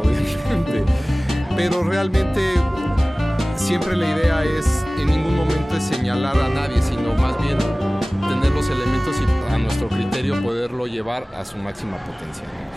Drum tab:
HH |xxxxxxxxxx|xxxxxxxxxx|xxxxxxxxxx|xxxxxxxxxx|
SD |------o-o-|--o-o-o-oo|------o-o-|------o-o-|
BD |o---o-----|o-o-o-----|o-o-o-----|o-o-o-----|

HH |xxxxxxxxxx|
SD |-----ooooo|
BD |o---o-----|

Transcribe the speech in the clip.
obviamente. Pero realmente siempre la idea es en ningún momento es señalar a nadie, sino más bien tener los elementos y a nuestro criterio poderlo llevar a su máxima potencia.